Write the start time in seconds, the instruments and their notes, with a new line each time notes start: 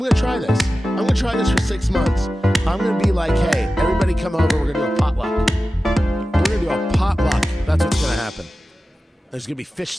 0.11 sub bass A1, synth keys G3 C4 E4 A4, kick
0.48 sub bass A2, synth keys G3 C4 E4 A4
0.60 sub bass A1, finger snap, kick
0.84 synth keys G3 C4 E4 A4
1.09 kick
1.22 sub bass A1
1.33 synth keys G3 C4 E4 A4
1.46 sub bass A1
1.57 sub bass A2, finger snap, kick
1.82 sub bass A1
1.95 sub bass F#1, synth keys G3 C4 E4 C5
2.06 sub bass G1, synth keys G3 D4 F4 B4, kick
2.43 sub bass G2, synth keys G3 D4 F4 B4
2.55 sub bass G1, finger snap, kick
2.79 synth keys G3 D4 F4 B4
3.04 kick
3.28 sub bass A1, synth keys G3 D4 F4 B4 E5
3.41 synth keys F5
3.53 synth keys G5, finger snap, kick
3.66 sub bass G1
3.77 sub bass F1, synth keys A3 E4 F4 C5 B5
3.90 sub bass E1
4.01 sub bass F1, kick
4.38 sub bass F2, synth keys A3 E4 F4 B4
4.50 sub bass F1, finger snap, kick
4.74 synth keys A3 E4 F4 C5
4.99 kick
5.12 sub bass F1
5.23 synth keys A3 E4 F4 A4
5.36 sub bass F1
5.48 sub bass F2, finger snap, kick
5.72 sub bass F1
5.85 sub bass D#1, synth keys A3 E4 F4 D5
5.96 sub bass E1, synth keys G#3 D4 F4 C5, kick
6.33 sub bass E2, synth keys G#3 D4 F4 C5
6.45 sub bass E1, finger snap, kick
6.69 synth keys G#3 D4 F4 C5
6.94 kick
7.07 sub bass E2
7.18 sub bass C2, synth keys G#3 D4 F4 C5
7.31 sub bass B1, finger snap
7.43 sub bass E1, finger snap, kick
7.56 sub bass E1
7.67 sub bass E2
7.80 synth keys G#3 D4 F4 C5
7.92 sub bass A1, synth keys A3 E4 G4 C5, kick, crash